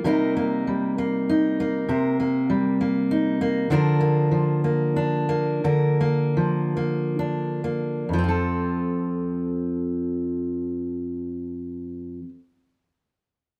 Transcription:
0.04 C3 G3 A#3 D#4 A#4
0.37 A#3
0.67 G3
0.98 A#3
1.29 D#4
1.60 A#3
1.89 C3 A#4
2.20 A#3
2.50 G3
2.81 A#3
3.11 D#4
3.41 A#3
3.70 D3 F3 A#3 D4 A#4
4.01 A#3
4.31 F3
4.64 A#3
4.96 D4
5.29 A#3
5.64 D3 A#4
6.01 A#3
6.37 F3
6.77 A#3
7.19 D4
7.64 A#3
8.09 F2
8.13 F3
8.19 C4
8.24 F4
8.29 A4

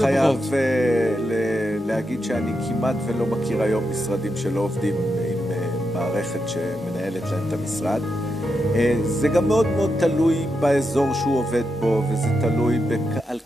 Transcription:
Already playing: G#2 G#3 C5
0.00 D#3
0.20 G#3
0.41 D#4
0.63 G4
0.84 G#4
1.06 G4 D#5
1.28 G#4
1.50 G4
1.72 G#3
1.92 D#3
2.13 G#3
2.34 F2 F5
2.54 C3
2.73 G#3
2.94 F4
3.13 G4 A#4
3.33 G#4
3.53 G4 C5
3.74 G#4
3.95 G4
4.15 G#3
4.36 C3
4.56 G#3
4.76 A#2 A#4
4.96 F3
5.18 A#3
5.38 C#4
5.57 G#4
5.79 C#4
6.01 G#4 C#5
6.22 C#4
6.41 G#4
6.62 A#3
6.82 F3
7.02 A#3
7.22 G#2 D#5
7.42 D#3
7.63 A#3
7.84 C4
8.03 G#4
8.23 C4
8.43 C#2 A#4
8.63 G#2
8.84 C4
9.03 D#4
9.23 G#4 D#5
9.43 D#4
9.64 F#2 C#5
9.84 C#3
10.07 A#3
10.30 C#4
10.54 G#4
10.77 A#4
10.98 G#4 G#5
11.21 A#4
11.40 G#4
11.61 A#3
11.81 C#3 F#5
12.02 A#3
12.22 G#2 F5
12.44 D#3
12.64 A#3
12.85 C4
13.06 G#4

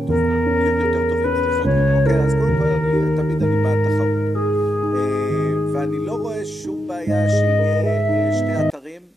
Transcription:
Already playing: A#2 C#4 A#4
0.08 E2 A#4
0.46 C#4
0.85 G#4
1.24 C#4 B4
1.65 C#2 C#5
2.06 E4 A4 A#4
2.48 D#2
2.93 D#4 G4
3.40 G#2 A#4
3.88 D#4
4.35 G#4
4.83 D#4
5.29 D#3
5.75 D#4
6.20 G#4
6.64 D#4
7.07 G#2 D#5
7.33 G#4
7.59 A#4
7.83 G#4 E5
8.09 D#4
8.33 B3
8.57 D#3 D#5

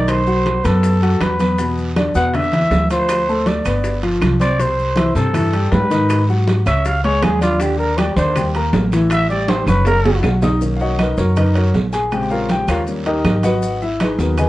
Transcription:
Already playing: B1 D#3 D#4 D5 D#5
0.07 C5, high bongo, high conga, high timbale, long guiro, claves, maracas
0.26 F#3 F#4 F#5, high bongo, high conga, maracas
0.45 high bongo, high conga, high timbale, short guiro, maracas
0.64 F#2 B3 A4 B4 B5, high bongo, high conga, high timbale, short guiro, claves, maracas
0.83 high bongo, long guiro, maracas
1.02 F#3 F#4 F#5, high conga, high timbale, maracas
1.20 E2 B4, high bongo, low bongo, high conga, high timbale, short guiro, claves, maracas
1.40 B3 B4 B5, high bongo, high conga, high timbale, short guiro, maracas
1.59 B2 B3 B4, high bongo, long guiro, maracas
1.78 high conga, maracas
1.96 D3 D4 D5, high bongo, high conga, high timbale, short guiro, claves, maracas
2.15 E2 B2 B3 B4 F#5, high conga, short guiro, maracas
2.34 D3 D4 D5 E5, high bongo, high conga, low conga, high timbale, long guiro, claves, maracas
2.53 E3 E4 E5, high conga, low conga, high timbale, maracas
2.71 D2, high bongo, low bongo, high conga, low timbale, short guiro, maracas
2.90 F3 F4 C5 F5, high conga, high timbale, short guiro, maracas
3.09 high bongo, high conga, high timbale, long guiro, claves, maracas
3.28 A3 A4 A5, high bongo, high conga, maracas
3.46 D5, high bongo, high conga, high timbale, short guiro, maracas
3.65 G1 B3 B4 B5, high bongo, high timbale, short guiro, claves, maracas
3.84 high bongo, high conga, long guiro, maracas
4.03 F3 F4 F5, high conga, high timbale, maracas
4.21 C2, high bongo, low bongo, high conga, high timbale, short guiro, claves, maracas
4.40 C4 C5 D5 C6, high bongo, high conga, high timbale, short guiro, maracas
4.59 C3 C4 C5, high bongo, high conga, long guiro, maracas
4.78 high conga, maracas
4.96 E3 E4 E5, high bongo, high conga, high timbale, short guiro, claves, maracas
5.15 G2 C3 C4 A4 C5, high conga, short guiro, maracas
5.33 E3 E4 E5, high bongo, high conga, low conga, high timbale, long guiro, claves, maracas
5.53 G3 G4 G5, high conga, high timbale, maracas
5.72 G#2 B4, high bongo, low bongo, high conga, low timbale, short guiro, maracas
5.90 D#3 D#4 D#5, high conga, high timbale, short guiro, maracas
6.10 high bongo, high conga, high timbale, long guiro, claves, maracas
6.29 F#3 F#4 F#5, high bongo, high conga, maracas
6.47 high bongo, high conga, high timbale, short guiro, maracas
6.66 C#2 C#4 C#5 E5 C#6, high bongo, high timbale, short guiro, claves, maracas
6.85 F5, high bongo, high conga, long guiro, maracas
7.04 G#3 G#4 C#5 G#5, high conga, high timbale, maracas
7.23 D#2 G#4, high bongo, low bongo, high conga, high timbale, low timbale, short guiro, claves, maracas
7.41 D4 F4 D5 D6, high bongo, high conga, high timbale, short guiro, maracas
7.60 D3 D4 G4 D5, high bongo, long guiro, maracas
7.78 A#4, high conga, maracas
7.97 G3 G4 D5 G5, high bongo, high conga, high timbale, short guiro, claves, maracas
8.16 D#2 D3 D4 C5 D5, high conga, short guiro, maracas
8.35 G3 G4 G5, high bongo, high conga, low conga, high timbale, long guiro, claves, maracas
8.55 A#3 A#4 A#5, high conga, high timbale, maracas
8.73 A1, high bongo, low bongo, high conga, low timbale, short guiro, maracas
8.92 E3 E4 E5, high timbale, short guiro, maracas
9.10 E5, high bongo, high conga, high timbale, long guiro, claves, maracas
9.29 G3 G4 D5 G5, high bongo, high conga, maracas
9.48 C5, high bongo, high conga, high timbale, short guiro, maracas
9.66 F#1 C#4 B4 C#5 C#6, high bongo, high conga, high timbale, short guiro, claves, maracas
9.85 A#4, high bongo, low timbale, long guiro, maracas
10.04 F#3 F#4 F#5, low conga, low timbale, maracas
10.23 B1, high bongo, low bongo, low timbale, short guiro, claves, maracas
10.42 D#4 D#5 D#6, high bongo, low conga, low timbale, short guiro, maracas
10.61 D#3 A#3 C#4, high conga, long guiro, maracas
10.76 F5, maracas
10.81 F#4 C#5 D#5 F#5, high conga
10.99 D#4 A#4 B4 D#5, high conga, high timbale, short guiro, claves, maracas
11.17 F#2 C#4 F#4 A#4 C#5, high conga, short guiro, maracas
11.36 D#4 A#4 B4 D#5, high conga, low conga, high timbale, long guiro, claves, maracas
11.55 C#4 F#4 A#4 C#5, high conga, high timbale, maracas
11.74 A#1, high conga, low timbale, short guiro, maracas
11.93 G#4 G#5, high timbale, short guiro, maracas
12.11 C#3 G#3 C4 G4 G5, high conga, high timbale, long guiro, claves, maracas
12.30 F4 A#4 C#5 F5, high conga, maracas
12.49 G4 G5, high conga, high timbale, short guiro, maracas
12.68 D#2 F4 A#4 C#5 F5, high conga, high timbale, short guiro, claves, maracas
12.87 G3 A#3 C#4, high conga, long guiro, maracas
13.06 D#4 G4 A#4 D#5, high conga, high timbale, maracas
13.24 G#1, high conga, high timbale, low timbale, short guiro, claves, maracas
13.43 F#4 B4 D#5 F#5, high conga, high timbale, short guiro, maracas
13.62 high conga, long guiro, maracas
13.81 E4 E5, high conga, maracas
14.00 D#4 G#4 B4 D#5, high conga, high timbale, short guiro, claves, maracas
14.18 D#2 F#3 B3 A#4, high conga, short guiro, maracas
14.38 G#4 B4 D#5 G#5, high conga, low conga, high timbale, long guiro, claves, maracas

